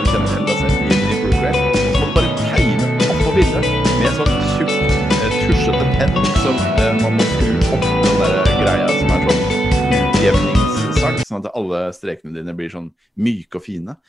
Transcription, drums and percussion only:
0.05 kick, closed hi-hat
0.26 closed hi-hat
0.47 closed hi-hat
0.69 kick, closed hi-hat
0.90 snare, closed hi-hat
1.11 closed hi-hat
1.32 kick, closed hi-hat
1.53 closed hi-hat
1.73 snare, closed hi-hat
1.95 kick, closed hi-hat
2.16 kick, closed hi-hat
2.37 closed hi-hat
2.58 kick, closed hi-hat
2.79 closed hi-hat
3.00 snare, closed hi-hat
3.21 kick, closed hi-hat
3.42 kick, closed hi-hat
3.63 closed hi-hat
3.85 snare, closed hi-hat
4.06 closed hi-hat
4.26 kick, closed hi-hat
4.48 closed hi-hat
4.69 closed hi-hat
4.89 kick, snare, closed hi-hat
5.10 snare, closed hi-hat
5.31 closed hi-hat
5.52 kick, high tom
5.80 mid tom
5.94 kick
6.08 kick
6.23 snare
6.36 kick, closed hi-hat, crash
6.58 closed hi-hat
6.78 kick, closed hi-hat
6.99 closed hi-hat
7.19 snare, closed hi-hat
7.40 kick, closed hi-hat
7.62 kick, snare, closed hi-hat
7.82 closed hi-hat
8.03 snare, closed hi-hat
8.24 closed hi-hat
8.45 kick, closed hi-hat
8.67 closed hi-hat
8.88 closed hi-hat
9.09 kick, closed hi-hat
9.29 snare, closed hi-hat
9.51 closed hi-hat
9.71 kick, closed hi-hat
9.92 closed hi-hat
10.13 snare, closed hi-hat
10.34 kick, snare, closed hi-hat
10.55 kick, closed hi-hat
10.76 closed hi-hat
10.96 kick, closed hi-hat
11.17 snare, closed hi-hat

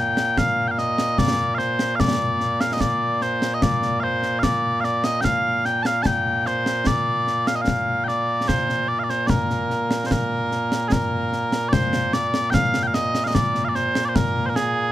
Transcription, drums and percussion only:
0.17 snare
0.38 concert bass drum, snare
0.78 snare
0.98 snare
1.18 concert bass drum, snare
1.59 snare
1.79 snare
2.00 concert bass drum, snare
2.40 snare
2.61 snare
2.81 concert bass drum, snare
3.21 snare
3.42 snare
3.62 concert bass drum, snare
3.82 snare
4.23 snare
4.43 concert bass drum, snare
4.84 snare
5.04 snare
5.24 concert bass drum, snare
5.65 snare
5.85 snare
6.05 concert bass drum, snare
6.46 snare
6.66 snare
6.86 concert bass drum, snare
7.27 snare
7.47 snare
7.68 concert bass drum, snare
8.09 snare
8.49 concert bass drum, snare
8.69 snare
9.10 snare
9.29 concert bass drum, snare
9.50 snare
9.70 snare
9.91 snare
10.11 concert bass drum, snare
10.52 snare
10.72 snare
10.92 concert bass drum, snare
11.33 snare
11.52 snare
11.73 concert bass drum, snare
11.93 snare
12.13 snare
12.34 snare
12.54 concert bass drum, snare
12.74 snare
12.94 snare
13.15 snare
13.35 concert bass drum, snare
13.55 snare
13.75 snare
13.95 snare
14.16 concert bass drum, snare
14.56 snare

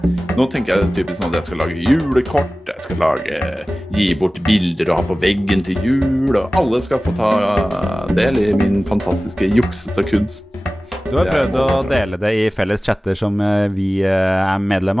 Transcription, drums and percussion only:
0.04 djembe bass
0.18 djembe slap, high conga, djembe bass
0.29 bombo rim, bombo low, cowbell, djembe slap, djembe tone, low conga
0.44 bombo rim
0.55 djembe slap
0.69 cowbell, djembe slap, djembe tone
0.82 bombo rim, bombo low, djembe slap, djembe tone, low conga, djembe bass
0.95 djembe slap
1.08 cowbell
1.22 djembe slap, high conga, djembe tone
1.34 bombo rim, bombo low, djembe slap, low conga
1.47 bombo rim, djembe slap, djembe tone, high conga
1.60 cowbell, djembe slap, djembe tone, djembe bass
1.85 bombo low, cowbell, djembe slap, high conga, low conga
2.00 djembe slap, djembe tone
2.12 djembe tone
2.25 djembe slap, high conga, djembe bass
2.38 bombo rim, bombo low, cowbell, djembe slap, djembe tone, low conga
2.52 bombo rim
2.78 cowbell, djembe tone
2.90 bombo rim, bombo low, djembe slap, djembe bass, low conga
3.17 cowbell
3.30 djembe slap, high conga, djembe tone
3.42 bombo rim, bombo low, djembe slap, low conga
3.56 bombo rim, djembe slap, high conga
3.68 cowbell, djembe tone, djembe bass
3.93 bombo low, cowbell, high conga, low conga
4.08 djembe tone
4.34 djembe slap, high conga
4.45 bombo rim, bombo low, cowbell, djembe slap, djembe tone, low conga
4.60 bombo rim
4.86 cowbell, djembe tone
4.97 bombo low, djembe slap, djembe tone, high conga, djembe bass, low conga
5.23 bombo rim, djembe tone
5.38 bombo rim, djembe slap, djembe tone, high conga
5.49 bombo rim, bombo low, djembe tone, high conga, low conga
5.64 djembe slap
5.75 bombo rim, cowbell, djembe tone, djembe bass
6.01 bombo low, cowbell, high conga, djembe tone, low conga
6.16 djembe tone, high conga
6.27 djembe tone, high conga
6.41 bombo rim, djembe slap, high conga, djembe bass
6.53 bombo rim, bombo low, cowbell, djembe slap, djembe tone, high conga, low conga
6.67 bombo rim
6.79 djembe tone
6.93 cowbell, djembe slap, djembe tone
7.05 bombo rim, bombo low, djembe slap, djembe bass, low conga
7.31 cowbell
7.45 djembe slap, djembe tone, high conga
7.57 bombo rim, bombo low, djembe slap, djembe tone, low conga
7.71 bombo rim, djembe slap, high conga
7.82 cowbell, djembe tone, djembe bass
8.09 bombo low, cowbell, djembe tone, high conga, low conga
8.22 djembe tone
8.35 djembe slap
8.48 djembe slap, high conga, djembe bass
8.60 bombo rim, bombo low, cowbell, djembe slap, djembe tone, low conga
8.74 bombo rim, djembe tone
8.86 djembe tone
8.99 cowbell, djembe slap, djembe tone
9.11 bombo rim, bombo low, djembe slap, djembe bass, low conga
9.37 cowbell, djembe tone
9.51 djembe slap, djembe tone, high conga
9.63 bombo rim, bombo low, djembe slap, low conga
9.77 bombo rim, djembe slap, high conga
9.88 cowbell, djembe tone, djembe bass
10.03 djembe tone
10.14 bombo low, cowbell, high conga, low conga
10.28 djembe tone
10.54 djembe slap, high conga, djembe bass
10.66 bombo rim, bombo low, cowbell, djembe slap, djembe tone, low conga
10.80 bombo rim
10.92 djembe slap
11.06 cowbell, djembe tone
11.17 bombo rim, bombo low, djembe slap, djembe tone, low conga, djembe bass
11.31 djembe slap
11.43 cowbell, djembe tone
11.57 djembe slap, djembe tone, high conga
11.68 bombo rim, bombo low, djembe slap, low conga
11.82 bombo rim, djembe slap, djembe tone
11.94 cowbell, djembe tone, djembe bass

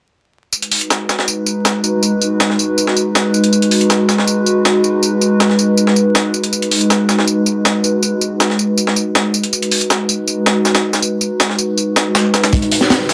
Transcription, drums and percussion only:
0.53 tambourine
0.62 closed hi-hat
0.71 open hi-hat
0.81 closed hi-hat
0.90 snare, tambourine
1.09 snare, tambourine
1.19 snare
1.28 tambourine
1.46 tambourine
1.65 snare, tambourine
1.84 tambourine
2.03 tambourine
2.21 tambourine
2.40 snare, tambourine
2.50 snare
2.59 tambourine
2.78 tambourine
2.87 snare
2.96 tambourine
3.15 snare, tambourine
3.34 tambourine
3.44 closed hi-hat
3.53 tambourine
3.62 closed hi-hat
3.71 open hi-hat
3.81 closed hi-hat
3.90 snare, tambourine
4.09 snare, tambourine
4.18 snare
4.27 tambourine
4.46 tambourine
4.65 snare, tambourine
4.84 tambourine
5.03 tambourine
5.21 tambourine
5.40 snare, tambourine
5.50 snare
5.59 tambourine
5.77 tambourine
5.87 snare
5.96 tambourine
6.15 snare, tambourine
6.34 tambourine
6.43 closed hi-hat
6.53 tambourine
6.62 closed hi-hat
6.71 open hi-hat
6.81 closed hi-hat
6.90 snare, tambourine
7.09 snare, tambourine
7.19 snare
7.28 tambourine
7.46 tambourine
7.65 snare, tambourine
7.84 tambourine
8.03 tambourine
8.21 tambourine
8.40 snare, tambourine
8.50 snare
8.59 tambourine
8.78 tambourine
8.87 snare
8.96 tambourine
9.15 snare, tambourine
9.34 tambourine
9.44 closed hi-hat
9.53 tambourine
9.62 closed hi-hat
9.71 open hi-hat
9.81 closed hi-hat
9.90 snare, tambourine
10.09 tambourine
10.28 tambourine
10.46 snare, tambourine
10.65 snare, tambourine
10.75 snare, tambourine
10.93 snare, tambourine
11.02 tambourine
11.21 tambourine
11.40 snare, tambourine
11.49 snare
11.59 tambourine
11.77 tambourine
11.96 snare, tambourine
12.15 snare, tambourine
12.34 snare, tambourine
12.43 snare, tambourine
12.53 kick, closed hi-hat, tambourine
12.62 closed hi-hat
12.71 closed hi-hat, open hi-hat
12.81 snare, closed hi-hat
12.90 snare, closed hi-hat, tambourine
13.09 snare, closed hi-hat, tambourine

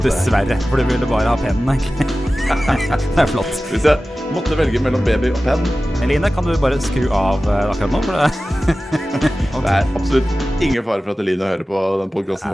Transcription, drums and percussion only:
0.01 cross-stick, shaker
0.20 shaker
0.31 kick, closed hi-hat, shaker
0.49 closed hi-hat
0.60 snare, shaker
0.79 shaker
0.90 snare, closed hi-hat, shaker
1.08 closed hi-hat
1.19 shaker
1.37 closed hi-hat, shaker
1.49 kick, closed hi-hat, shaker
1.68 closed hi-hat
1.79 shaker
1.97 closed hi-hat, shaker
2.09 snare, closed hi-hat, shaker
2.27 kick, closed hi-hat
2.38 shaker
2.56 cross-stick, shaker
2.68 kick, closed hi-hat, shaker
2.86 closed hi-hat
2.99 shaker
3.16 shaker
3.27 snare, closed hi-hat, shaker
3.46 closed hi-hat
3.57 shaker
3.75 kick, cross-stick, closed hi-hat, shaker
3.87 kick, closed hi-hat, shaker
4.05 closed hi-hat
4.17 shaker
4.34 closed hi-hat, shaker
4.46 snare, closed hi-hat, shaker
4.64 kick, closed hi-hat
4.76 cross-stick, shaker
4.95 shaker
5.06 kick, closed hi-hat, shaker
5.24 closed hi-hat
5.35 snare, shaker
5.54 shaker
5.65 snare, closed hi-hat, shaker
5.83 closed hi-hat
5.95 shaker
6.13 kick, closed hi-hat, shaker
6.25 kick, closed hi-hat, shaker
6.43 closed hi-hat
6.54 kick, shaker
6.72 closed hi-hat, shaker
6.84 snare, closed hi-hat, shaker
7.02 kick, closed hi-hat
7.04 closed hi-hat
7.08 closed hi-hat
7.10 closed hi-hat, shaker
7.32 cross-stick, shaker
7.43 kick, closed hi-hat, shaker
7.62 closed hi-hat
7.73 shaker
7.90 shaker
8.03 snare, closed hi-hat, shaker
8.21 closed hi-hat
8.32 shaker
8.50 kick, cross-stick, closed hi-hat, shaker
8.62 kick, closed hi-hat, shaker
8.80 closed hi-hat
8.92 shaker
9.10 closed hi-hat, shaker
9.21 snare, closed hi-hat, shaker
9.40 kick, closed hi-hat
9.51 cross-stick, shaker
9.69 shaker
9.81 kick, closed hi-hat, shaker
9.99 closed hi-hat
10.11 snare, shaker
10.29 shaker
10.40 snare, closed hi-hat, shaker
10.58 closed hi-hat
10.70 shaker

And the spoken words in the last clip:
Dessverre, for du ville bare ha pennen, egentlig. det er flott. Hvis jeg måtte velge mellom baby og penn, Eline, kan du bare skru av eh, akkurat nå? For det, det er absolutt ingen fare for at Eline hører på den podkasten.